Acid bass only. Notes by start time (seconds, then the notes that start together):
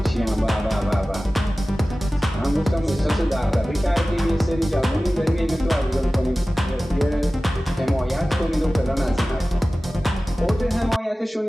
0.05 G3
0.16 B3
0.27 G3
0.38 D4
0.49 G3
0.60 G#3
0.71 G3
0.82 G3
0.92 G3
1.03 G3
1.14 G3
1.25 G3
1.36 G#3
1.47 G3
1.58 G3
1.69 G3
1.79 G3
1.90 B3
2.01 G3
2.12 D4
2.23 G3
2.34 G#3
2.45 G3
2.56 G3
2.66 G3
2.77 G3
2.88 G3
2.99 G3
3.10 G#3
3.21 G3
3.32 G3
3.42 G3
3.53 G3
3.64 B3
3.75 G3
3.86 D4
3.97 G3
4.08 G#3
4.19 G3
4.29 G3
4.40 G3
4.51 G3
4.62 G3
4.73 G4
4.84 G#3
4.95 B3
5.05 G3
5.16 G#3
5.27 F3
5.38 A3
5.49 F3
5.60 C4
5.71 F3
5.82 G4
5.92 F3
6.03 F3
6.14 F3
6.25 F3
6.36 F3
6.47 F3
6.58 G3
6.69 F3
6.79 F3
6.90 F3
7.01 F3
7.12 A3
7.23 F3
7.34 C4
7.45 F3
7.56 G4
7.66 F3
7.77 F3
7.88 F3
7.99 F3
8.10 F3
8.21 F3
8.32 G3
8.42 F3
8.53 F3
8.64 F3
8.75 F3
8.86 A3
8.97 F3
9.08 C4
9.19 F3
9.29 G4
9.40 F3
9.51 F3
9.62 F3
9.73 F3
9.84 F3
9.95 F3
10.05 G3
10.16 F3
10.27 F3
10.38 F3
10.49 F3
10.60 A3
10.71 F3
10.82 C4
10.92 F3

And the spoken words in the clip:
چی هم و و و و. من گفتم احساس دغدغه کردیم یه سری جوونی داریم ایونت برگزار می‌کنیم یه حمایت کنید و فلان از این حرفا. اوج حمایتشون